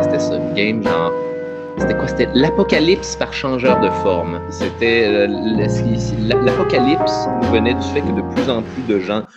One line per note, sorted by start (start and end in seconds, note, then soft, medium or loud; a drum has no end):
0.00 1.74 G1 medium
0.00 1.82 D3 soft
0.00 1.76 D#3 soft
0.00 1.79 F3 soft
0.00 1.80 B3 soft
0.00 0.84 B4 medium
0.00 0.88 D#5 medium
0.85 1.75 B4 medium
0.85 brush sweep soft
0.85 snare soft
0.85 hi-hat pedal soft
1.77 3.61 C2 medium
1.77 3.65 D#3 soft
1.77 3.66 F#3 soft
1.77 2.37 C5 medium
1.77 brush sweep soft
1.81 3.67 A#3 soft
1.81 3.67 C4 medium
1.81 3.65 D#4 soft
2.40 3.30 A#4 medium
2.71 brush sweep soft
2.71 snare soft
2.71 hi-hat pedal soft
3.64 5.52 F2 medium
3.64 5.56 D#3 soft
3.64 5.56 F#3 soft
3.64 5.56 A3 soft
3.64 4.59 A4 medium
3.64 brush sweep soft
3.64 snare soft
3.68 5.57 C4 soft
3.68 5.32 D#4 medium
4.60 5.04 A4 soft
4.60 brush sweep soft
4.60 snare soft
4.60 hi-hat pedal soft
4.85 5.25 F#4 soft
5.08 5.37 F4 soft
5.34 5.66 D#4 soft
5.50 9.25 C#3 soft
5.50 brush sweep soft
5.54 7.39 A#1 medium
5.54 8.01 F3 soft
5.54 9.25 G#3 soft
5.61 9.25 C5 medium
6.33 6.49 G4 medium
6.47 brush sweep soft
6.47 snare soft
6.47 hi-hat pedal soft
6.56 6.83 G#4 medium
6.77 7.09 F#4 medium
7.00 7.21 D#4 medium
7.26 7.42 C4 medium
7.42 9.25 F1 medium
7.42 brush sweep soft
7.42 snare soft
7.47 7.83 C#4 medium
8.03 9.25 F3 soft
8.03 9.25 A#3 soft
8.36 brush sweep soft
8.36 snare soft
8.36 hi-hat pedal soft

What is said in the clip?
ça, une game genre c'était quoi? C'était l'apocalypse par changeur de forme. C'était euh, l'apocalypse nous venait du fait que de plus en plus de gens